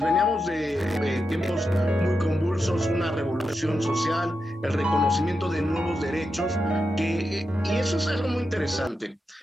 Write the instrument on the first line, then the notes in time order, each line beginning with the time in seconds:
harp
Already playing: D#2 A#3 C#4 F#4 A#4 C#5
0.01 D#5 G#5
0.75 F#2
0.80 G#3
0.85 B3
0.91 E4
0.96 C#5 F#5
1.41 C#5 E5
1.57 B4 D#5
1.66 F#2
1.72 G#3
1.77 B3
1.83 E4
1.87 G#4 C#5
2.59 A2
2.65 G3
2.70 B3
2.75 E4
2.81 C#5 E5
3.62 A2
3.68 G3
3.73 B3
3.79 E4
3.85 A5 C#6
4.63 F#2
4.69 G#3
4.74 C#4 C#6
4.79 E4
4.84 G#5 B5
5.54 D#2
5.59 F#3
5.65 C#4
5.70 F4
5.76 F#5 A#5
6.39 C#5 F5
6.48 F#2
6.54 G#3
6.59 C#4
6.65 D#4
6.70 D#5 F#5
7.48 F#2
7.54 G#3
7.59 C#4
7.64 D#4
7.69 A#4 D#5
8.51 D#2
8.56 G3
8.62 C#4
8.66 D#4
8.72 G4 B4